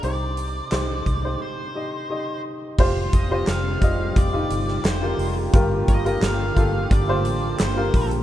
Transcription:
<<
  \new Staff \with { instrumentName = "Lead electric guitar" } { \time 4/4 \key f \mixolydian \tempo 4 = 87 d''2 c''4. r8 | r8 ees''8 f''4 d''4 c''8. r16 | r8 ees''8 f''4 d''4 c''8. r16 | }
  \new Staff \with { instrumentName = "Upright piano" } { \time 4/4 \key f \mixolydian <ees' g' c''>8. r16 <ees' g' c''>8 r16 <ees' g' c''>8 r16 <ees' g' ees''>8 <ees' g' ees''>8. r16 | <f' g' c''>8 r16 <f' g' c''>8 r16 <f' g' ees''>8 r16 <ees' f' g'>8. r16 <f' g' bes'>8 r16 | <f' g' bes'>8 r16 <f' g' bes'>8 r16 <f' g' a'>8 r16 <f' g' c''>8. r16 <f' g' bes'>8 r16 | }
  \new Staff \with { instrumentName = "Upright piano" } { \clef bass \time 4/4 \key f \mixolydian c4. r2 r8 | r1 | g,4. r2 r8 | }
  \new Staff \with { instrumentName = "Analog synth pad" } { \clef bass \time 4/4 \key f \mixolydian << { r1 | <f' g'>1~ | <f' g'>1 | } \\ { r1 | <c g>1 | <d bes>1 | } >> }
  \new Staff \with { instrumentName = "Fingered electric bass" } { \clef bass \time 4/4 \key f \mixolydian c,4 c,8 c,8 r2 | f,,8 f,,8 f,,8 f,,8 f,,8 g,,8 f,,8 f,,8 | g,,8 g,,8 g,,8 g,,8 g,,8 a,,8 g,,8 bes,,8 | }
  \new DrumStaff \with { instrumentName = "Drums" } \drummode { \time 4/4 hh8 hh8 <hc hh sn>8 <hh bd>8 r4 r4 | <cymc bd>8 <hh bd>8 <hc hh sn>8 <hh bd>8 <hh bd>8 hh16 sn16 <hc hh sn>8 hho8 | <hh bd>8 <hh bd>16 hh16 <hc hh sn>8 <hh bd>8 <hh bd>8 hh8 <hc hh sn>8 <hho bd>16 hh16 | }
>>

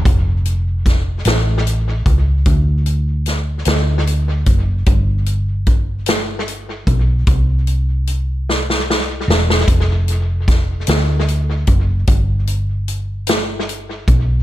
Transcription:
<<
  \new Staff \with { instrumentName = "Fingered electric bass" } { \clef bass \time 6/8 \key g \dorian \tempo 4. = 50 f,,4. a,,4 cis,8 | d,4. d,4 fis,,8 | g,,2~ g,,8 b,,8 | c,2~ c,8 e,,8 |
f,,4. d,4 fis,,8 | g,,2~ g,,8 b,,8 | }
  \new DrumStaff \with { instrumentName = "Drums" } \drummode { \time 6/8 <hh bd>8 hh8 <hh bd sn>8 <hh sn>8 hh8 <hh bd>8 | <hh bd>8 hh8 <hh sn>8 <hh sn>8 hh8 <hh bd>8 | <hh bd>8 hh8 <hh bd>8 <hh sn>8 hh8 <hh bd>8 | <hh bd>8 hh8 hh8 sn16 sn16 sn8 sn16 sn16 |
<hh bd>8 hh8 <hh bd sn>8 <hh sn>8 hh8 <hh bd>8 | <hh bd>8 hh8 hh8 <hh sn>8 hh8 <hh bd>8 | }
>>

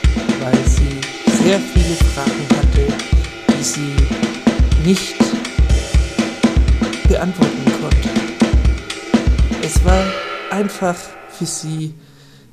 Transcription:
\new DrumStaff \with { instrumentName = "Drums" } \drummode { \time 4/4 \tempo 4 = 122 <bd cymr>16 sn16 <cymr sn>16 cymr16 <cymr sn>16 bd16 <bd cymr>16 cymr16 cymr8 <cymr sn>32 <cymr sn>32 <cymr sn>32 <cymr sn>32 cymr8 <hho bd>8 | <bd cymr>8 <cymr sn>8 <cymr sn>16 bd16 <bd cymr>16 sn16 cymr16 bd16 cymr8 <cymr sn>8 cymr8 | <bd cymr>16 sn16 <cymr sn>16 cymr16 <cymr sn>16 bd16 <bd cymr>16 cymr16 cymr8 <cymr sn>16 sn16 cymr16 bd16 <hho bd>8 | <bd cymr>8 <cymr sn>8 <cymr sn>16 bd16 <bd cymr>16 sn16 cymr16 bd8. <cymr sn>8 <cymr sn>8 |
<bd cymr>16 sn16 <cymr sn>16 cymr16 <cymr sn>16 bd16 <bd cymr>16 cymr16 cymr8 <cymr sn>16 bd16 <bd cymr>16 sn16 cymr16 bd16 | <cymc bd>4 r4 r4 r4 | }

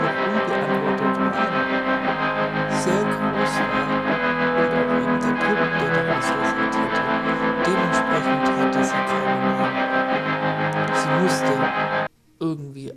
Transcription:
\new Staff \with { instrumentName = "Overdriven electric guitar" } { \time 4/4 \key c \major \tempo 4 = 119 <c g c' ees' g'>2~ <c g c' ees' g'>8 <c g c' ees' g'>8 <c g c' ees' g'>4 | <gis, dis gis bis dis' gis'>2~ <gis, dis gis bis dis' gis'>8 <gis, dis gis bis dis' gis'>8 <gis, dis gis bis dis' gis'>4 | <e, e gis b e' gis'>2~ <e, e gis b e' gis'>8 <e, e gis b e' gis'>8 <e, e gis b e' gis'>4 | <a, e c' e' a'>4. <a, e c' e' a'>4. <a, e c' e' a'>4 |
<c g c' ees' g'>4. <c g c' ees' g'>4. <c g c' ees' g'>4 | <gis, dis gis bis dis' gis'>4. <gis, dis gis bis dis' gis'>4. <gis, dis gis bis dis' gis'>4 | }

